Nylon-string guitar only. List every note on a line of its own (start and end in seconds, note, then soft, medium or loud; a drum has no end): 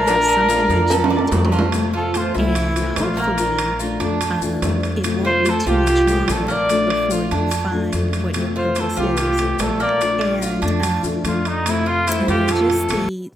0.07 0.48 F3 medium
0.07 0.49 D4 medium
0.07 0.49 F4 medium
0.49 0.69 F3 soft
0.49 0.69 A3 medium
0.49 0.69 D4 medium
0.49 0.68 F4 medium
0.69 0.90 A3 medium
0.69 0.90 D4 medium
0.69 0.89 F4 medium
0.91 muted nylon-string guitar stroke medium
1.12 1.31 A3 medium
1.12 1.32 D4 medium
1.12 1.31 F4 medium
1.32 1.72 F3 soft
1.32 1.72 A3 medium
1.32 1.73 D4 medium
1.32 1.73 F4 medium
1.72 2.13 C3 medium
1.72 2.13 A3 medium
1.72 2.14 C4 medium
1.72 2.14 F4 medium
2.13 2.34 E3 medium
2.13 2.34 A3 medium
2.13 2.34 C4 medium
2.13 2.33 F4 medium
2.34 2.54 E3 medium
2.34 2.55 A3 medium
2.34 2.55 C4 medium
2.34 2.55 F4 medium
2.55 muted nylon-string guitar stroke medium
2.76 2.97 E3 medium
2.76 2.96 A3 medium
2.76 2.96 C4 medium
2.76 2.96 F4 medium
2.97 3.38 A3 medium
2.97 3.38 C4 medium
2.97 3.38 F4 medium
3.38 3.79 F3 medium
3.38 3.80 D4 medium
3.38 3.80 F4 medium
3.80 4.00 F3 medium
3.80 4.00 A3 medium
3.80 4.00 D4 medium
3.80 3.98 F4 medium
4.00 4.20 A3 medium
4.00 4.21 D4 medium
4.00 4.20 F4 medium
4.21 muted nylon-string guitar stroke medium
4.42 4.62 A3 medium
4.42 4.62 D4 medium
4.42 4.62 F4 medium
4.63 5.03 F3 medium
4.63 5.03 A3 medium
4.63 5.04 D4 medium
4.63 5.04 F4 medium
5.03 5.44 C3 medium
5.03 5.44 A3 medium
5.03 5.45 C4 medium
5.03 5.45 F4 medium
5.44 5.65 E3 medium
5.44 5.65 A3 medium
5.44 5.64 C4 medium
5.44 5.64 F4 medium
5.65 5.87 E3 medium
5.65 5.86 A3 medium
5.65 5.86 C4 medium
5.65 5.85 F4 medium
5.87 muted nylon-string guitar stroke medium
6.07 6.28 E3 medium
6.07 6.27 A3 medium
6.07 6.28 C4 medium
6.07 6.27 F4 medium
6.28 6.69 A3 medium
6.28 6.69 C4 medium
6.28 6.69 F4 medium
6.69 7.08 F3 medium
6.69 7.10 A3 medium
6.69 7.11 D4 medium
6.69 7.11 F4 medium
7.10 7.30 F3 medium
7.10 7.31 A3 medium
7.10 7.31 D4 medium
7.10 7.30 F4 medium
7.31 7.51 A3 medium
7.31 7.51 D4 medium
7.31 7.51 F4 medium
7.51 muted nylon-string guitar stroke medium
7.72 7.93 A3 medium
7.72 7.93 D4 medium
7.72 7.92 F4 medium
7.93 8.34 F3 medium
7.93 8.34 A3 soft
7.93 8.35 D4 medium
7.93 8.35 F4 medium
8.34 8.75 C3 medium
8.34 8.75 A3 medium
8.34 8.76 C4 medium
8.34 8.76 F4 medium
8.76 8.96 E3 soft
8.76 8.96 A3 medium
8.76 8.96 C4 medium
8.76 8.96 F4 medium
8.97 9.17 E3 medium
8.97 9.17 A3 medium
8.97 9.17 C4 medium
8.97 9.17 F4 medium
9.18 muted nylon-string guitar stroke medium
9.37 9.59 E3 medium
9.37 9.59 A3 medium
9.37 9.58 C4 medium
9.37 9.58 F4 medium
9.60 9.99 A3 medium
9.60 10.01 C4 medium
9.60 10.01 F4 soft
10.00 10.39 F3 medium
10.00 10.40 A3 medium
10.00 10.41 D4 medium
10.00 10.42 F4 medium
10.41 10.61 F3 soft
10.41 10.61 A3 medium
10.41 10.62 D4 medium
10.41 10.61 F4 medium
10.62 10.81 A3 medium
10.62 10.81 D4 medium
10.62 10.82 F4 medium
10.82 muted nylon-string guitar stroke medium
11.03 11.23 A3 medium
11.03 11.24 D4 medium
11.03 11.23 F4 medium
11.24 11.65 F3 medium
11.24 11.65 A3 soft
11.24 11.65 D4 medium
11.24 11.66 F4 medium
11.66 12.06 C3 medium
11.66 12.06 A3 medium
11.66 12.07 C4 medium
11.66 12.07 F4 medium
12.07 12.27 E3 medium
12.07 12.27 A3 medium
12.07 12.26 C4 medium
12.07 12.25 F4 medium
12.27 12.47 E3 medium
12.27 12.47 A3 medium
12.27 12.47 C4 medium
12.27 12.47 F4 medium
12.48 muted nylon-string guitar stroke medium
12.68 12.90 E3 medium
12.68 12.89 A3 medium
12.68 12.89 C4 medium
12.68 12.89 F4 medium
12.90 13.09 A3 medium
12.90 13.09 C4 medium
12.90 13.09 F4 medium